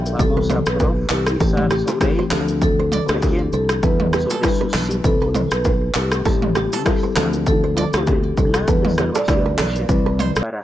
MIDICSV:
0, 0, Header, 1, 6, 480
1, 0, Start_track
1, 0, Key_signature, 0, "major"
1, 0, Tempo, 606061
1, 154, Time_signature, 4, 2, 24, 8
1, 8261, End_track
2, 0, Start_track
2, 0, Title_t, "Nylon-string guitar"
2, 0, Program_c, 0, 24
2, 292, Note_on_c, 0, 71, 78
2, 356, Note_off_c, 0, 71, 0
2, 400, Note_on_c, 0, 72, 80
2, 479, Note_off_c, 0, 72, 0
2, 880, Note_on_c, 0, 71, 71
2, 959, Note_off_c, 0, 71, 0
2, 1120, Note_on_c, 0, 69, 86
2, 1198, Note_off_c, 0, 69, 0
2, 1360, Note_on_c, 0, 67, 82
2, 1439, Note_off_c, 0, 67, 0
2, 1493, Note_on_c, 0, 69, 81
2, 1556, Note_off_c, 0, 69, 0
2, 1732, Note_on_c, 0, 72, 80
2, 1796, Note_off_c, 0, 72, 0
2, 1841, Note_on_c, 0, 69, 76
2, 1919, Note_off_c, 0, 69, 0
2, 2213, Note_on_c, 0, 72, 78
2, 2320, Note_off_c, 0, 72, 0
2, 2320, Note_on_c, 0, 74, 78
2, 2398, Note_off_c, 0, 74, 0
2, 2799, Note_on_c, 0, 72, 72
2, 2878, Note_off_c, 0, 72, 0
2, 3037, Note_on_c, 0, 69, 84
2, 3117, Note_off_c, 0, 69, 0
2, 3278, Note_on_c, 0, 67, 85
2, 3410, Note_off_c, 0, 67, 0
2, 3410, Note_on_c, 0, 69, 84
2, 3474, Note_off_c, 0, 69, 0
2, 3650, Note_on_c, 0, 71, 79
2, 3758, Note_off_c, 0, 71, 0
2, 3758, Note_on_c, 0, 69, 78
2, 3837, Note_off_c, 0, 69, 0
2, 4132, Note_on_c, 0, 71, 84
2, 4196, Note_off_c, 0, 71, 0
2, 4241, Note_on_c, 0, 72, 82
2, 4319, Note_off_c, 0, 72, 0
2, 4719, Note_on_c, 0, 71, 75
2, 4798, Note_off_c, 0, 71, 0
2, 4959, Note_on_c, 0, 69, 86
2, 5038, Note_off_c, 0, 69, 0
2, 5201, Note_on_c, 0, 67, 80
2, 5332, Note_off_c, 0, 67, 0
2, 5332, Note_on_c, 0, 69, 79
2, 5396, Note_off_c, 0, 69, 0
2, 5570, Note_on_c, 0, 72, 78
2, 5634, Note_off_c, 0, 72, 0
2, 5676, Note_on_c, 0, 69, 82
2, 5756, Note_off_c, 0, 69, 0
2, 6049, Note_on_c, 0, 72, 81
2, 6158, Note_off_c, 0, 72, 0
2, 6158, Note_on_c, 0, 74, 79
2, 6237, Note_off_c, 0, 74, 0
2, 6639, Note_on_c, 0, 72, 72
2, 6718, Note_off_c, 0, 72, 0
2, 6879, Note_on_c, 0, 69, 82
2, 6958, Note_off_c, 0, 69, 0
2, 7119, Note_on_c, 0, 67, 81
2, 7198, Note_off_c, 0, 67, 0
2, 7252, Note_on_c, 0, 69, 83
2, 7316, Note_off_c, 0, 69, 0
2, 7490, Note_on_c, 0, 71, 79
2, 7554, Note_off_c, 0, 71, 0
2, 7597, Note_on_c, 0, 69, 75
2, 7676, Note_off_c, 0, 69, 0
2, 7969, Note_on_c, 0, 71, 80
2, 8078, Note_off_c, 0, 71, 0
2, 8078, Note_on_c, 0, 72, 80
2, 8157, Note_off_c, 0, 72, 0
2, 8261, End_track
3, 0, Start_track
3, 0, Title_t, "Marimba"
3, 0, Program_c, 1, 12
3, 163, Note_on_c, 1, 69, 84
3, 363, Note_off_c, 1, 69, 0
3, 539, Note_on_c, 1, 71, 72
3, 625, Note_off_c, 1, 71, 0
3, 884, Note_on_c, 1, 67, 83
3, 991, Note_off_c, 1, 67, 0
3, 1120, Note_on_c, 1, 67, 80
3, 1229, Note_off_c, 1, 67, 0
3, 1363, Note_on_c, 1, 67, 83
3, 1471, Note_off_c, 1, 67, 0
3, 2085, Note_on_c, 1, 69, 100
3, 2284, Note_off_c, 1, 69, 0
3, 2454, Note_on_c, 1, 67, 80
3, 2542, Note_off_c, 1, 67, 0
3, 2803, Note_on_c, 1, 69, 76
3, 2911, Note_off_c, 1, 69, 0
3, 3042, Note_on_c, 1, 71, 81
3, 3151, Note_off_c, 1, 71, 0
3, 3282, Note_on_c, 1, 71, 75
3, 3391, Note_off_c, 1, 71, 0
3, 4004, Note_on_c, 1, 69, 96
3, 4204, Note_off_c, 1, 69, 0
3, 4375, Note_on_c, 1, 71, 82
3, 4463, Note_off_c, 1, 71, 0
3, 4726, Note_on_c, 1, 67, 82
3, 4833, Note_off_c, 1, 67, 0
3, 4965, Note_on_c, 1, 67, 80
3, 5072, Note_off_c, 1, 67, 0
3, 5205, Note_on_c, 1, 67, 83
3, 5312, Note_off_c, 1, 67, 0
3, 5924, Note_on_c, 1, 69, 95
3, 6124, Note_off_c, 1, 69, 0
3, 6299, Note_on_c, 1, 67, 89
3, 6385, Note_off_c, 1, 67, 0
3, 6645, Note_on_c, 1, 69, 76
3, 6752, Note_off_c, 1, 69, 0
3, 6883, Note_on_c, 1, 71, 74
3, 6991, Note_off_c, 1, 71, 0
3, 7252, Note_on_c, 1, 74, 83
3, 7341, Note_off_c, 1, 74, 0
3, 7362, Note_on_c, 1, 74, 84
3, 7708, Note_off_c, 1, 74, 0
3, 8261, End_track
4, 0, Start_track
4, 0, Title_t, "FM electric piano"
4, 0, Program_c, 2, 5
4, 0, Control_c, 2, 64, 127
4, 0, Note_on_c, 2, 52, 84
4, 0, Note_on_c, 2, 59, 82
4, 0, Note_on_c, 2, 62, 78
4, 0, Note_on_c, 2, 67, 92
4, 0, Note_on_c, 2, 69, 97
4, 0, Note_on_c, 2, 74, 73
4, 0, Note_on_c, 2, 76, 72
4, 0, Note_on_c, 2, 77, 68
4, 0, Note_on_c, 2, 79, 70
4, 134, Note_off_c, 2, 79, 0
4, 141, Note_off_c, 2, 52, 0
4, 141, Note_on_c, 2, 52, 73
4, 147, Note_off_c, 2, 59, 0
4, 147, Note_on_c, 2, 59, 67
4, 154, Note_on_c, 2, 60, 68
4, 160, Note_off_c, 2, 67, 0
4, 160, Note_on_c, 2, 67, 79
4, 164, Note_off_c, 2, 77, 0
4, 164, Control_c, 2, 64, 0
4, 165, Note_off_c, 2, 69, 0
4, 165, Note_off_c, 2, 76, 0
4, 166, Note_off_c, 2, 74, 0
4, 169, Note_off_c, 2, 62, 0
4, 324, Control_c, 2, 64, 127
4, 814, Note_off_c, 2, 52, 0
4, 817, Note_off_c, 2, 59, 0
4, 820, Note_off_c, 2, 60, 0
4, 824, Note_off_c, 2, 67, 0
4, 1102, Note_on_c, 2, 52, 73
4, 1108, Note_on_c, 2, 57, 67
4, 1115, Note_on_c, 2, 60, 65
4, 1121, Note_on_c, 2, 67, 82
4, 1123, Control_c, 2, 64, 0
4, 1249, Control_c, 2, 64, 127
4, 1447, Note_off_c, 2, 52, 0
4, 1450, Note_off_c, 2, 57, 0
4, 1454, Note_off_c, 2, 60, 0
4, 1457, Note_off_c, 2, 67, 0
4, 1580, Note_on_c, 2, 52, 88
4, 1586, Note_on_c, 2, 57, 75
4, 1593, Note_on_c, 2, 60, 79
4, 1600, Note_on_c, 2, 67, 94
4, 1818, Note_off_c, 2, 60, 0
4, 1821, Note_on_c, 2, 53, 94
4, 1827, Note_off_c, 2, 52, 0
4, 1827, Note_on_c, 2, 60, 88
4, 1830, Note_off_c, 2, 57, 0
4, 1835, Note_on_c, 2, 62, 88
4, 1837, Note_off_c, 2, 67, 0
4, 1841, Note_on_c, 2, 69, 103
4, 1843, Control_c, 2, 64, 0
4, 1964, Control_c, 2, 64, 127
4, 2600, Note_off_c, 2, 53, 0
4, 2603, Note_off_c, 2, 60, 0
4, 2607, Note_off_c, 2, 62, 0
4, 2610, Note_off_c, 2, 69, 0
4, 3022, Note_on_c, 2, 55, 73
4, 3029, Note_on_c, 2, 62, 67
4, 3035, Note_on_c, 2, 64, 67
4, 3041, Note_on_c, 2, 71, 81
4, 3045, Control_c, 2, 64, 0
4, 3200, Control_c, 2, 64, 127
4, 3367, Note_off_c, 2, 55, 0
4, 3371, Note_off_c, 2, 62, 0
4, 3374, Note_off_c, 2, 64, 0
4, 3377, Note_off_c, 2, 71, 0
4, 3501, Note_on_c, 2, 55, 88
4, 3509, Note_on_c, 2, 62, 75
4, 3515, Note_on_c, 2, 64, 75
4, 3522, Note_on_c, 2, 71, 93
4, 3847, Note_off_c, 2, 55, 0
4, 3851, Note_off_c, 2, 62, 0
4, 3854, Note_off_c, 2, 64, 0
4, 3857, Note_off_c, 2, 71, 0
4, 3982, Note_on_c, 2, 55, 72
4, 3990, Note_on_c, 2, 60, 66
4, 3995, Note_on_c, 2, 64, 67
4, 4002, Note_on_c, 2, 71, 82
4, 4004, Control_c, 2, 64, 0
4, 4129, Control_c, 2, 64, 127
4, 4654, Note_off_c, 2, 55, 0
4, 4658, Note_off_c, 2, 60, 0
4, 4661, Note_off_c, 2, 64, 0
4, 4664, Note_off_c, 2, 71, 0
4, 4943, Note_on_c, 2, 55, 74
4, 4950, Note_on_c, 2, 60, 67
4, 4957, Note_on_c, 2, 64, 68
4, 4963, Note_on_c, 2, 69, 80
4, 4964, Control_c, 2, 64, 0
4, 5097, Control_c, 2, 64, 127
4, 5288, Note_off_c, 2, 55, 0
4, 5291, Note_off_c, 2, 60, 0
4, 5294, Note_off_c, 2, 64, 0
4, 5298, Note_off_c, 2, 69, 0
4, 5423, Note_on_c, 2, 55, 86
4, 5430, Note_on_c, 2, 60, 75
4, 5436, Note_on_c, 2, 64, 80
4, 5443, Note_on_c, 2, 69, 93
4, 5661, Note_off_c, 2, 60, 0
4, 5663, Note_on_c, 2, 53, 98
4, 5668, Note_off_c, 2, 55, 0
4, 5671, Note_on_c, 2, 60, 93
4, 5674, Note_off_c, 2, 69, 0
4, 5675, Note_off_c, 2, 64, 0
4, 5677, Note_on_c, 2, 62, 87
4, 5684, Note_on_c, 2, 69, 103
4, 5685, Control_c, 2, 64, 0
4, 5805, Control_c, 2, 64, 127
4, 6441, Note_off_c, 2, 53, 0
4, 6445, Note_off_c, 2, 60, 0
4, 6448, Note_off_c, 2, 62, 0
4, 6451, Note_off_c, 2, 69, 0
4, 6861, Note_on_c, 2, 55, 71
4, 6867, Note_on_c, 2, 62, 64
4, 6874, Note_on_c, 2, 64, 68
4, 6881, Control_c, 2, 64, 0
4, 6882, Note_on_c, 2, 71, 81
4, 7034, Control_c, 2, 64, 127
4, 7207, Note_off_c, 2, 55, 0
4, 7210, Note_off_c, 2, 62, 0
4, 7213, Note_off_c, 2, 64, 0
4, 7217, Note_off_c, 2, 71, 0
4, 7342, Note_on_c, 2, 55, 70
4, 7350, Note_on_c, 2, 62, 64
4, 7357, Note_on_c, 2, 64, 62
4, 7363, Note_on_c, 2, 71, 76
4, 7687, Note_off_c, 2, 55, 0
4, 7691, Note_off_c, 2, 62, 0
4, 7695, Note_off_c, 2, 64, 0
4, 7698, Note_off_c, 2, 71, 0
4, 7823, Note_on_c, 2, 55, 90
4, 7829, Note_on_c, 2, 60, 77
4, 7835, Note_on_c, 2, 64, 80
4, 7842, Note_on_c, 2, 71, 96
4, 7845, Control_c, 2, 64, 0
4, 7981, Control_c, 2, 64, 127
4, 8261, Note_off_c, 2, 55, 0
4, 8261, Note_off_c, 2, 60, 0
4, 8261, Note_off_c, 2, 64, 0
4, 8261, Note_off_c, 2, 71, 0
4, 8261, End_track
5, 0, Start_track
5, 0, Title_t, "Fingered electric bass"
5, 0, Program_c, 3, 33
5, 0, Note_on_c, 3, 35, 84
5, 120, Note_off_c, 3, 35, 0
5, 153, Note_on_c, 3, 36, 105
5, 474, Note_off_c, 3, 36, 0
5, 525, Note_on_c, 3, 35, 91
5, 825, Note_off_c, 3, 35, 0
5, 872, Note_on_c, 3, 36, 92
5, 1079, Note_off_c, 3, 36, 0
5, 1112, Note_on_c, 3, 33, 112
5, 1433, Note_off_c, 3, 33, 0
5, 1831, Note_on_c, 3, 38, 102
5, 2359, Note_off_c, 3, 38, 0
5, 2445, Note_on_c, 3, 38, 92
5, 2745, Note_off_c, 3, 38, 0
5, 2793, Note_on_c, 3, 36, 92
5, 3000, Note_off_c, 3, 36, 0
5, 3033, Note_on_c, 3, 40, 102
5, 3354, Note_off_c, 3, 40, 0
5, 3753, Note_on_c, 3, 35, 91
5, 3960, Note_off_c, 3, 35, 0
5, 3993, Note_on_c, 3, 36, 109
5, 4314, Note_off_c, 3, 36, 0
5, 4366, Note_on_c, 3, 35, 90
5, 4665, Note_off_c, 3, 35, 0
5, 4714, Note_on_c, 3, 36, 92
5, 4921, Note_off_c, 3, 36, 0
5, 4954, Note_on_c, 3, 33, 115
5, 5274, Note_off_c, 3, 33, 0
5, 5673, Note_on_c, 3, 38, 102
5, 6200, Note_off_c, 3, 38, 0
5, 6285, Note_on_c, 3, 38, 86
5, 6585, Note_off_c, 3, 38, 0
5, 6634, Note_on_c, 3, 36, 91
5, 6840, Note_off_c, 3, 36, 0
5, 6873, Note_on_c, 3, 40, 109
5, 7193, Note_off_c, 3, 40, 0
5, 7351, Note_on_c, 3, 38, 89
5, 7558, Note_off_c, 3, 38, 0
5, 7592, Note_on_c, 3, 35, 94
5, 7799, Note_off_c, 3, 35, 0
5, 7832, Note_on_c, 3, 36, 114
5, 8153, Note_off_c, 3, 36, 0
5, 8203, Note_on_c, 3, 35, 90
5, 8261, Note_off_c, 3, 35, 0
5, 8261, End_track
6, 0, Start_track
6, 0, Title_t, "Drums"
6, 47, Note_on_c, 9, 82, 64
6, 49, Note_on_c, 9, 60, 46
6, 126, Note_off_c, 9, 82, 0
6, 128, Note_off_c, 9, 60, 0
6, 153, Note_on_c, 9, 36, 107
6, 154, Note_on_c, 9, 82, 73
6, 157, Note_on_c, 9, 64, 76
6, 233, Note_off_c, 9, 36, 0
6, 234, Note_off_c, 9, 82, 0
6, 236, Note_off_c, 9, 64, 0
6, 392, Note_on_c, 9, 45, 93
6, 396, Note_on_c, 9, 82, 70
6, 472, Note_off_c, 9, 45, 0
6, 475, Note_off_c, 9, 82, 0
6, 524, Note_on_c, 9, 82, 72
6, 529, Note_on_c, 9, 37, 118
6, 603, Note_off_c, 9, 82, 0
6, 608, Note_off_c, 9, 37, 0
6, 630, Note_on_c, 9, 82, 66
6, 634, Note_on_c, 9, 36, 101
6, 639, Note_on_c, 9, 60, 75
6, 710, Note_off_c, 9, 82, 0
6, 713, Note_off_c, 9, 36, 0
6, 718, Note_off_c, 9, 60, 0
6, 866, Note_on_c, 9, 39, 86
6, 871, Note_on_c, 9, 82, 48
6, 945, Note_off_c, 9, 39, 0
6, 950, Note_off_c, 9, 82, 0
6, 1002, Note_on_c, 9, 37, 103
6, 1005, Note_on_c, 9, 82, 73
6, 1081, Note_off_c, 9, 37, 0
6, 1084, Note_off_c, 9, 82, 0
6, 1112, Note_on_c, 9, 82, 69
6, 1113, Note_on_c, 9, 36, 118
6, 1115, Note_on_c, 9, 64, 78
6, 1191, Note_off_c, 9, 82, 0
6, 1192, Note_off_c, 9, 36, 0
6, 1195, Note_off_c, 9, 64, 0
6, 1246, Note_on_c, 9, 45, 100
6, 1325, Note_off_c, 9, 45, 0
6, 1351, Note_on_c, 9, 37, 90
6, 1351, Note_on_c, 9, 82, 54
6, 1430, Note_off_c, 9, 37, 0
6, 1430, Note_off_c, 9, 82, 0
6, 1485, Note_on_c, 9, 82, 78
6, 1487, Note_on_c, 9, 61, 89
6, 1564, Note_off_c, 9, 82, 0
6, 1566, Note_off_c, 9, 61, 0
6, 1590, Note_on_c, 9, 36, 99
6, 1592, Note_on_c, 9, 37, 86
6, 1592, Note_on_c, 9, 82, 68
6, 1597, Note_on_c, 9, 60, 77
6, 1597, Note_on_c, 9, 61, 77
6, 1669, Note_off_c, 9, 36, 0
6, 1671, Note_off_c, 9, 37, 0
6, 1671, Note_off_c, 9, 82, 0
6, 1676, Note_off_c, 9, 60, 0
6, 1676, Note_off_c, 9, 61, 0
6, 1829, Note_on_c, 9, 37, 80
6, 1829, Note_on_c, 9, 39, 81
6, 1830, Note_on_c, 9, 82, 51
6, 1837, Note_on_c, 9, 64, 85
6, 1908, Note_off_c, 9, 37, 0
6, 1908, Note_off_c, 9, 39, 0
6, 1910, Note_off_c, 9, 82, 0
6, 1917, Note_off_c, 9, 64, 0
6, 1965, Note_on_c, 9, 82, 66
6, 1969, Note_on_c, 9, 60, 49
6, 2045, Note_off_c, 9, 82, 0
6, 2048, Note_off_c, 9, 60, 0
6, 2072, Note_on_c, 9, 36, 112
6, 2072, Note_on_c, 9, 82, 72
6, 2079, Note_on_c, 9, 64, 77
6, 2151, Note_off_c, 9, 36, 0
6, 2151, Note_off_c, 9, 82, 0
6, 2158, Note_off_c, 9, 64, 0
6, 2311, Note_on_c, 9, 45, 94
6, 2314, Note_on_c, 9, 82, 67
6, 2390, Note_off_c, 9, 45, 0
6, 2393, Note_off_c, 9, 82, 0
6, 2443, Note_on_c, 9, 82, 70
6, 2449, Note_on_c, 9, 37, 127
6, 2522, Note_off_c, 9, 82, 0
6, 2528, Note_off_c, 9, 37, 0
6, 2551, Note_on_c, 9, 82, 69
6, 2554, Note_on_c, 9, 36, 95
6, 2560, Note_on_c, 9, 60, 79
6, 2630, Note_off_c, 9, 82, 0
6, 2633, Note_off_c, 9, 36, 0
6, 2639, Note_off_c, 9, 60, 0
6, 2792, Note_on_c, 9, 82, 45
6, 2871, Note_off_c, 9, 82, 0
6, 2924, Note_on_c, 9, 37, 101
6, 2926, Note_on_c, 9, 82, 68
6, 3003, Note_off_c, 9, 37, 0
6, 3005, Note_off_c, 9, 82, 0
6, 3033, Note_on_c, 9, 82, 71
6, 3034, Note_on_c, 9, 36, 123
6, 3037, Note_on_c, 9, 64, 78
6, 3112, Note_off_c, 9, 82, 0
6, 3113, Note_off_c, 9, 36, 0
6, 3116, Note_off_c, 9, 64, 0
6, 3166, Note_on_c, 9, 45, 96
6, 3245, Note_off_c, 9, 45, 0
6, 3271, Note_on_c, 9, 37, 92
6, 3271, Note_on_c, 9, 82, 54
6, 3350, Note_off_c, 9, 82, 0
6, 3351, Note_off_c, 9, 37, 0
6, 3406, Note_on_c, 9, 82, 80
6, 3409, Note_on_c, 9, 61, 85
6, 3485, Note_off_c, 9, 82, 0
6, 3489, Note_off_c, 9, 61, 0
6, 3511, Note_on_c, 9, 36, 92
6, 3512, Note_on_c, 9, 82, 67
6, 3513, Note_on_c, 9, 37, 91
6, 3520, Note_on_c, 9, 60, 78
6, 3520, Note_on_c, 9, 61, 80
6, 3590, Note_off_c, 9, 36, 0
6, 3591, Note_off_c, 9, 82, 0
6, 3592, Note_off_c, 9, 37, 0
6, 3599, Note_off_c, 9, 60, 0
6, 3599, Note_off_c, 9, 61, 0
6, 3750, Note_on_c, 9, 37, 82
6, 3750, Note_on_c, 9, 39, 81
6, 3752, Note_on_c, 9, 82, 50
6, 3759, Note_on_c, 9, 64, 87
6, 3830, Note_off_c, 9, 37, 0
6, 3830, Note_off_c, 9, 39, 0
6, 3831, Note_off_c, 9, 82, 0
6, 3838, Note_off_c, 9, 64, 0
6, 3886, Note_on_c, 9, 82, 66
6, 3890, Note_on_c, 9, 60, 48
6, 3966, Note_off_c, 9, 82, 0
6, 3969, Note_off_c, 9, 60, 0
6, 3993, Note_on_c, 9, 82, 74
6, 3994, Note_on_c, 9, 36, 112
6, 4001, Note_on_c, 9, 64, 74
6, 4073, Note_off_c, 9, 36, 0
6, 4073, Note_off_c, 9, 82, 0
6, 4081, Note_off_c, 9, 64, 0
6, 4233, Note_on_c, 9, 45, 95
6, 4236, Note_on_c, 9, 82, 68
6, 4312, Note_off_c, 9, 45, 0
6, 4315, Note_off_c, 9, 82, 0
6, 4364, Note_on_c, 9, 82, 72
6, 4369, Note_on_c, 9, 37, 119
6, 4443, Note_off_c, 9, 82, 0
6, 4449, Note_off_c, 9, 37, 0
6, 4471, Note_on_c, 9, 82, 68
6, 4475, Note_on_c, 9, 36, 100
6, 4480, Note_on_c, 9, 60, 78
6, 4550, Note_off_c, 9, 82, 0
6, 4554, Note_off_c, 9, 36, 0
6, 4560, Note_off_c, 9, 60, 0
6, 4707, Note_on_c, 9, 39, 89
6, 4711, Note_on_c, 9, 82, 46
6, 4786, Note_off_c, 9, 39, 0
6, 4791, Note_off_c, 9, 82, 0
6, 4844, Note_on_c, 9, 37, 98
6, 4846, Note_on_c, 9, 82, 73
6, 4923, Note_off_c, 9, 37, 0
6, 4925, Note_off_c, 9, 82, 0
6, 4953, Note_on_c, 9, 82, 73
6, 4954, Note_on_c, 9, 36, 117
6, 4959, Note_on_c, 9, 64, 78
6, 5032, Note_off_c, 9, 82, 0
6, 5033, Note_off_c, 9, 36, 0
6, 5038, Note_off_c, 9, 64, 0
6, 5087, Note_on_c, 9, 45, 99
6, 5166, Note_off_c, 9, 45, 0
6, 5190, Note_on_c, 9, 37, 94
6, 5190, Note_on_c, 9, 82, 55
6, 5269, Note_off_c, 9, 37, 0
6, 5269, Note_off_c, 9, 82, 0
6, 5327, Note_on_c, 9, 82, 79
6, 5330, Note_on_c, 9, 61, 85
6, 5406, Note_off_c, 9, 82, 0
6, 5410, Note_off_c, 9, 61, 0
6, 5431, Note_on_c, 9, 36, 100
6, 5433, Note_on_c, 9, 37, 91
6, 5433, Note_on_c, 9, 82, 72
6, 5441, Note_on_c, 9, 60, 77
6, 5441, Note_on_c, 9, 61, 76
6, 5510, Note_off_c, 9, 36, 0
6, 5512, Note_off_c, 9, 82, 0
6, 5513, Note_off_c, 9, 37, 0
6, 5520, Note_off_c, 9, 60, 0
6, 5520, Note_off_c, 9, 61, 0
6, 5672, Note_on_c, 9, 37, 84
6, 5672, Note_on_c, 9, 39, 80
6, 5673, Note_on_c, 9, 82, 50
6, 5681, Note_on_c, 9, 64, 89
6, 5751, Note_off_c, 9, 37, 0
6, 5751, Note_off_c, 9, 39, 0
6, 5752, Note_off_c, 9, 82, 0
6, 5760, Note_off_c, 9, 64, 0
6, 5806, Note_on_c, 9, 82, 65
6, 5812, Note_on_c, 9, 60, 49
6, 5886, Note_off_c, 9, 82, 0
6, 5892, Note_off_c, 9, 60, 0
6, 5913, Note_on_c, 9, 36, 114
6, 5913, Note_on_c, 9, 82, 75
6, 5922, Note_on_c, 9, 64, 79
6, 5992, Note_off_c, 9, 36, 0
6, 5992, Note_off_c, 9, 82, 0
6, 6001, Note_off_c, 9, 64, 0
6, 6151, Note_on_c, 9, 45, 90
6, 6155, Note_on_c, 9, 82, 66
6, 6231, Note_off_c, 9, 45, 0
6, 6234, Note_off_c, 9, 82, 0
6, 6283, Note_on_c, 9, 82, 73
6, 6288, Note_on_c, 9, 37, 126
6, 6296, Note_on_c, 9, 61, 73
6, 6362, Note_off_c, 9, 82, 0
6, 6367, Note_off_c, 9, 37, 0
6, 6376, Note_off_c, 9, 61, 0
6, 6389, Note_on_c, 9, 82, 64
6, 6394, Note_on_c, 9, 36, 97
6, 6401, Note_on_c, 9, 60, 76
6, 6469, Note_off_c, 9, 82, 0
6, 6473, Note_off_c, 9, 36, 0
6, 6480, Note_off_c, 9, 60, 0
6, 6631, Note_on_c, 9, 82, 46
6, 6633, Note_on_c, 9, 36, 84
6, 6710, Note_off_c, 9, 82, 0
6, 6712, Note_off_c, 9, 36, 0
6, 6763, Note_on_c, 9, 37, 100
6, 6765, Note_on_c, 9, 82, 72
6, 6842, Note_off_c, 9, 37, 0
6, 6845, Note_off_c, 9, 82, 0
6, 6872, Note_on_c, 9, 82, 75
6, 6873, Note_on_c, 9, 36, 117
6, 6877, Note_on_c, 9, 64, 83
6, 6951, Note_off_c, 9, 82, 0
6, 6952, Note_off_c, 9, 36, 0
6, 6956, Note_off_c, 9, 64, 0
6, 7006, Note_on_c, 9, 45, 104
6, 7085, Note_off_c, 9, 45, 0
6, 7111, Note_on_c, 9, 37, 91
6, 7111, Note_on_c, 9, 82, 55
6, 7190, Note_off_c, 9, 37, 0
6, 7190, Note_off_c, 9, 82, 0
6, 7246, Note_on_c, 9, 82, 79
6, 7250, Note_on_c, 9, 61, 87
6, 7325, Note_off_c, 9, 82, 0
6, 7329, Note_off_c, 9, 61, 0
6, 7350, Note_on_c, 9, 36, 96
6, 7353, Note_on_c, 9, 82, 73
6, 7354, Note_on_c, 9, 37, 85
6, 7360, Note_on_c, 9, 60, 76
6, 7360, Note_on_c, 9, 61, 77
6, 7430, Note_off_c, 9, 36, 0
6, 7432, Note_off_c, 9, 82, 0
6, 7433, Note_off_c, 9, 37, 0
6, 7439, Note_off_c, 9, 60, 0
6, 7439, Note_off_c, 9, 61, 0
6, 7590, Note_on_c, 9, 37, 81
6, 7590, Note_on_c, 9, 39, 86
6, 7591, Note_on_c, 9, 82, 52
6, 7599, Note_on_c, 9, 60, 62
6, 7599, Note_on_c, 9, 64, 86
6, 7669, Note_off_c, 9, 37, 0
6, 7669, Note_off_c, 9, 39, 0
6, 7671, Note_off_c, 9, 82, 0
6, 7679, Note_off_c, 9, 60, 0
6, 7679, Note_off_c, 9, 64, 0
6, 7726, Note_on_c, 9, 82, 67
6, 7729, Note_on_c, 9, 60, 52
6, 7805, Note_off_c, 9, 82, 0
6, 7809, Note_off_c, 9, 60, 0
6, 7833, Note_on_c, 9, 36, 112
6, 7833, Note_on_c, 9, 82, 73
6, 7840, Note_on_c, 9, 64, 75
6, 7912, Note_off_c, 9, 36, 0
6, 7912, Note_off_c, 9, 82, 0
6, 7919, Note_off_c, 9, 64, 0
6, 8071, Note_on_c, 9, 45, 92
6, 8075, Note_on_c, 9, 82, 66
6, 8151, Note_off_c, 9, 45, 0
6, 8154, Note_off_c, 9, 82, 0
6, 8204, Note_on_c, 9, 82, 70
6, 8209, Note_on_c, 9, 37, 119
6, 8261, Note_off_c, 9, 37, 0
6, 8261, Note_off_c, 9, 82, 0
6, 8261, End_track
0, 0, End_of_file